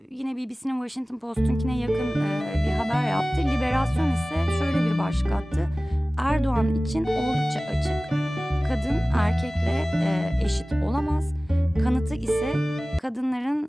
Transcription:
1.36 1.76 D2 medium
1.36 1.66 A3 medium
1.76 2.11 A1 medium
1.88 2.03 A4 medium
1.88 2.42 D5 medium
2.15 2.38 D3 medium
2.15 2.44 D4 medium
2.40 2.95 E5 medium
2.54 2.77 D2 medium
2.67 2.81 F#4 soft
2.92 3.28 D3 medium
2.92 3.07 D4 medium
2.92 3.44 F#5 medium
3.19 3.48 F#4 soft
3.32 3.67 C#2 medium
3.47 3.94 D5 medium
3.70 3.96 A1 medium
3.70 3.85 B3 medium
3.96 4.19 E2 medium
3.96 4.25 B3 medium
3.96 5.49 D5 medium
4.35 4.71 E2 medium
4.48 4.63 G4 medium
4.74 5.09 E3 medium
4.74 5.03 D4 medium
5.13 5.36 B1 medium
5.25 5.40 G4 medium
5.51 5.88 D2 medium
5.51 5.66 D4 medium
5.77 6.07 G4 medium
5.91 6.26 D2 medium
6.29 6.53 A1 medium
6.29 6.44 C#4 medium
6.56 6.95 D2 medium
6.56 6.85 A3 medium
6.95 7.30 A1 medium
7.06 7.22 A4 medium
7.06 7.60 F#5 medium
7.33 7.58 D3 medium
7.33 7.63 D4 medium
7.59 8.10 E5 medium
7.73 7.96 D2 medium
7.85 8.00 F#4 medium
8.11 8.47 D3 medium
8.11 8.26 D4 medium
8.11 8.59 D5 medium
8.37 8.67 F#4 soft
8.50 8.86 C#2 medium
8.63 9.11 E5 medium
8.90 9.14 A1 medium
8.90 9.04 B3 medium
9.14 9.39 E2 medium
9.14 9.44 B3 medium
9.14 10.67 E5 medium
9.55 9.90 E2 medium
9.67 9.82 G4 medium
9.93 10.29 E3 medium
9.93 10.22 D4 medium
10.32 10.56 B1 medium
10.44 10.59 G4 soft
10.71 11.07 D2 medium
10.71 10.86 D4 medium
10.97 11.27 G4 medium
11.10 11.46 D2 soft
11.49 11.73 E2 medium
11.49 11.64 C#4 soft
11.75 12.14 D2 medium
11.75 12.05 A3 medium
12.14 12.50 A1 medium
12.27 12.43 A4 medium
12.27 12.79 D5 medium
12.53 12.77 D3 medium
12.53 12.84 D4 medium
12.78 12.99 E5 medium
12.93 12.99 D2 medium

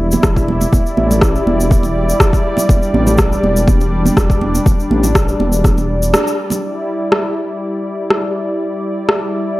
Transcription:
0.00 0.16 E1 loud
0.00 6.59 G3 medium
0.00 2.66 E4 medium
0.00 6.59 D5 medium
0.11 high conga loud
0.11 low conga medium
0.11 shaker medium
0.23 0.65 E1 medium
0.23 kick loud
0.23 cross-stick loud
0.23 muted conga soft
0.23 shaker medium
0.36 kick medium
0.36 shaker soft
0.48 high conga medium
0.48 low conga medium
0.61 muted conga medium
0.61 shaker medium
0.73 0.81 E1 loud
0.73 kick loud
0.73 high conga medium
0.73 shaker medium
0.86 shaker soft
0.97 1.39 A1 medium
0.97 high conga medium
1.11 muted conga medium
1.11 low conga medium
1.11 shaker medium
1.21 kick loud
1.21 cross-stick loud
1.21 shaker medium
1.35 shaker soft
1.47 2.13 E1 loud
1.47 high conga medium
1.60 shaker medium
1.71 kick loud
1.71 high conga medium
1.71 shaker medium
1.83 muted conga medium
1.83 shaker soft
2.09 shaker medium
2.20 kick loud
2.20 cross-stick loud
2.20 muted conga soft
2.20 shaker medium
2.33 kick medium
2.33 shaker soft
2.57 muted conga soft
2.57 low conga medium
2.57 shaker medium
2.69 2.77 E1 loud
2.69 6.59 D4 medium
2.69 kick loud
2.69 high conga medium
2.69 shaker medium
2.83 shaker soft
2.94 3.36 A1 medium
2.94 high conga loud
3.07 muted conga medium
3.07 low conga loud
3.07 shaker medium
3.18 kick loud
3.18 cross-stick loud
3.18 shaker medium
3.32 shaker soft
3.43 4.10 E1 loud
3.43 muted conga soft
3.43 high conga medium
3.56 shaker medium
3.68 kick loud
3.68 high conga loud
3.68 shaker medium
3.81 muted conga medium
3.81 shaker soft
4.06 high conga medium
4.06 low conga medium
4.06 shaker medium
4.17 4.59 E1 loud
4.17 kick loud
4.17 cross-stick loud
4.17 muted conga soft
4.17 shaker medium
4.30 kick medium
4.30 shaker soft
4.41 high conga medium
4.41 low conga medium
4.55 muted conga medium
4.55 shaker medium
4.66 4.74 E1 loud
4.66 kick loud
4.66 high conga medium
4.66 shaker medium
4.80 shaker soft
4.91 5.33 A1 medium
4.91 high conga loud
5.03 muted conga medium
5.03 low conga loud
5.03 shaker medium
5.15 kick loud
5.15 cross-stick loud
5.15 shaker medium
5.28 shaker soft
5.40 5.88 E1 loud
5.40 high conga medium
5.52 shaker medium
5.64 kick loud
5.64 cross-stick medium
5.64 high conga medium
5.64 shaker medium
5.78 muted conga medium
5.78 shaker soft
5.89 6.14 E1 medium
6.02 shaker medium
6.14 cross-stick loud
6.14 muted conga soft
6.14 shaker medium
6.27 shaker soft
6.50 muted conga medium
6.50 low conga medium
6.50 shaker medium
6.63 9.60 G3 medium
6.63 9.60 E4 medium
6.63 9.60 D5 medium
7.12 cross-stick medium
8.10 cross-stick medium
9.09 cross-stick medium

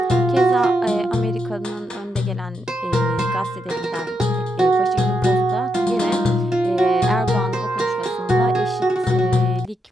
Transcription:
0.00 0.17 F#4 medium
0.00 0.80 G#4 medium
0.00 0.45 A#4 medium
0.10 0.42 F4 medium
0.10 riq medium
0.10 darbuka dum medium
0.23 darbuka ka soft
0.36 0.69 F#4 medium
0.49 riq soft
0.63 1.98 F4 medium
0.87 riq medium
1.13 riq soft
1.13 darbuka dum medium
1.39 riq soft
1.39 darbuka ka soft
1.65 riq soft
1.65 darbuka tek medium
1.77 riq soft
1.90 riq soft
1.90 darbuka tek medium
2.15 riq medium
2.15 darbuka dum medium
2.55 riq soft
2.67 3.19 C5 loud
2.67 darbuka ka soft
2.79 darbuka ka soft
2.92 3.70 A#4 medium
2.92 riq medium
2.92 darbuka dum medium
3.18 4.24 C5 loud
3.18 riq soft
3.18 darbuka dum medium
3.43 riq soft
3.43 darbuka ka soft
3.69 3.77 A#4 medium
3.69 riq soft
3.69 darbuka tek medium
3.77 3.83 A#4 medium
3.83 3.93 A#4 medium
3.83 riq soft
3.94 3.98 A#4 medium
3.94 riq soft
3.94 darbuka tek medium
3.99 4.07 A#4 medium
4.07 5.20 A#4 medium
4.20 4.97 G#4 medium
4.20 riq medium
4.20 darbuka dum medium
4.34 riq soft
4.46 riq soft
4.59 5.24 F#4 medium
4.59 riq soft
4.73 riq soft
4.85 riq soft
4.97 6.19 G#4 medium
4.97 riq medium
4.97 darbuka dum medium
5.22 5.81 F#4 medium
5.22 riq medium
5.22 darbuka dum medium
5.49 riq soft
5.49 darbuka ka soft
5.74 6.51 F4 medium
5.74 riq medium
5.74 darbuka tek medium
5.87 riq medium
5.87 darbuka ka medium
5.99 7.45 D#4 medium
5.99 riq medium
5.99 darbuka tek medium
6.12 riq medium
6.12 darbuka ka medium
6.25 riq medium
6.25 darbuka dum medium
6.38 darbuka ka soft
6.52 6.84 F4 medium
6.64 riq soft
6.78 8.08 F#4 medium
7.02 8.05 G#4 medium
7.02 riq medium
7.02 darbuka dum medium
7.27 7.79 A#4 medium
7.27 riq medium
7.27 darbuka dum medium
7.53 8.59 C5 medium
7.53 riq soft
7.53 darbuka ka soft
7.78 8.93 A#4 medium
7.78 riq soft
7.78 darbuka tek medium
7.91 riq soft
8.03 8.55 G#4 medium
8.03 riq soft
8.03 darbuka tek medium
8.29 8.82 F#4 medium
8.29 riq medium
8.29 darbuka dum medium
8.55 9.65 G#4 medium
8.82 8.89 F#4 medium
8.90 8.95 F#4 medium
8.95 9.03 F#4 medium
8.95 darbuka ka soft
9.04 9.10 F#4 medium
9.04 riq medium
9.04 darbuka dum medium
9.10 9.18 F#4 medium
9.19 9.65 F#4 soft
9.32 riq medium
9.32 darbuka dum medium
9.59 riq soft
9.59 darbuka ka soft

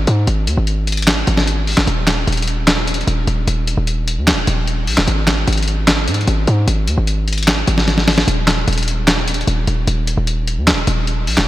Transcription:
0.07 0.27 G#2 loud
0.07 closed hi-hat medium
0.27 0.49 G#1 loud
0.27 closed hi-hat medium
0.47 0.57 D#2 loud
0.47 closed hi-hat medium
0.57 1.25 G#1 loud
0.67 closed hi-hat medium
0.87 closed hi-hat medium
0.92 closed hi-hat medium
0.97 closed hi-hat medium
1.02 closed hi-hat medium
1.07 snare loud
1.07 clap medium
1.07 closed hi-hat medium
1.27 1.75 G#1 loud
1.27 closed hi-hat medium
1.37 snare medium
1.47 closed hi-hat medium
1.67 open hi-hat medium
1.77 1.87 G#1 loud
1.77 snare medium
1.77 clap medium
1.87 2.26 D#1 loud
1.87 closed hi-hat medium
2.07 snare medium
2.07 clap medium
2.07 closed hi-hat medium
2.27 3.04 D#1 loud
2.27 closed hi-hat medium
2.32 closed hi-hat medium
2.37 closed hi-hat medium
2.42 closed hi-hat medium
2.48 closed hi-hat medium
2.67 snare loud
2.67 clap medium
2.67 closed hi-hat medium
2.87 closed hi-hat medium
2.94 closed hi-hat medium
3.01 closed hi-hat soft
3.07 3.27 D#1 loud
3.07 closed hi-hat medium
3.27 3.47 D#1 loud
3.27 closed hi-hat medium
3.47 3.76 D#1 loud
3.47 closed hi-hat medium
3.67 closed hi-hat medium
3.77 4.19 D#1 loud
3.87 closed hi-hat medium
4.08 closed hi-hat medium
4.17 4.34 D#2 loud
4.27 snare loud
4.27 clap medium
4.27 closed hi-hat medium
4.32 4.47 D#1 loud
4.47 4.89 D#1 loud
4.47 closed hi-hat medium
4.67 closed hi-hat medium
4.87 4.97 A#1 loud
4.87 open hi-hat medium
4.97 5.07 D#1 loud
4.97 snare loud
4.97 clap medium
5.08 5.46 G#1 loud
5.08 closed hi-hat medium
5.27 snare medium
5.27 clap medium
5.27 closed hi-hat medium
5.47 6.09 G#1 loud
5.47 closed hi-hat medium
5.53 closed hi-hat medium
5.57 closed hi-hat medium
5.63 closed hi-hat medium
5.68 closed hi-hat medium
5.87 snare loud
5.87 clap medium
5.87 closed hi-hat medium
6.08 6.27 G#2 loud
6.08 closed hi-hat medium
6.14 closed hi-hat medium
6.21 closed hi-hat soft
6.27 6.47 G#1 loud
6.27 closed hi-hat medium
6.47 6.67 G#2 loud
6.47 closed hi-hat medium
6.68 6.89 G#1 loud
6.68 closed hi-hat medium
6.87 6.97 D#2 loud
6.87 closed hi-hat medium
6.98 7.65 G#1 loud
7.07 closed hi-hat medium
7.28 closed hi-hat medium
7.33 closed hi-hat medium
7.38 closed hi-hat medium
7.43 closed hi-hat medium
7.47 snare loud
7.47 clap medium
7.47 closed hi-hat medium
7.67 8.25 G#1 loud
7.67 closed hi-hat medium
7.78 snare medium
7.88 snare medium
7.88 closed hi-hat medium
7.98 snare medium
8.08 snare loud
8.08 open hi-hat medium
8.18 snare medium
8.28 8.66 D#1 loud
8.28 closed hi-hat medium
8.48 snare medium
8.48 clap medium
8.48 closed hi-hat medium
8.68 9.44 D#1 loud
8.68 closed hi-hat medium
8.73 closed hi-hat medium
8.78 closed hi-hat medium
8.83 closed hi-hat medium
8.88 closed hi-hat medium
9.07 snare loud
9.07 clap medium
9.07 closed hi-hat medium
9.28 closed hi-hat medium
9.34 closed hi-hat medium
9.41 closed hi-hat soft
9.47 9.67 D#1 loud
9.47 closed hi-hat medium
9.67 9.87 D#1 loud
9.67 closed hi-hat medium
9.87 10.16 D#1 loud
9.87 closed hi-hat medium
10.07 closed hi-hat medium
10.17 10.59 D#1 loud
10.27 closed hi-hat medium
10.48 closed hi-hat medium
10.57 10.74 D#2 loud
10.67 snare loud
10.67 clap medium
10.67 closed hi-hat medium
10.72 10.87 D#1 loud
10.87 11.29 D#1 loud
10.87 closed hi-hat medium
11.07 closed hi-hat medium
11.27 11.37 A#1 loud
11.27 open hi-hat medium
11.37 11.47 D#1 loud
11.37 snare loud
11.37 clap medium

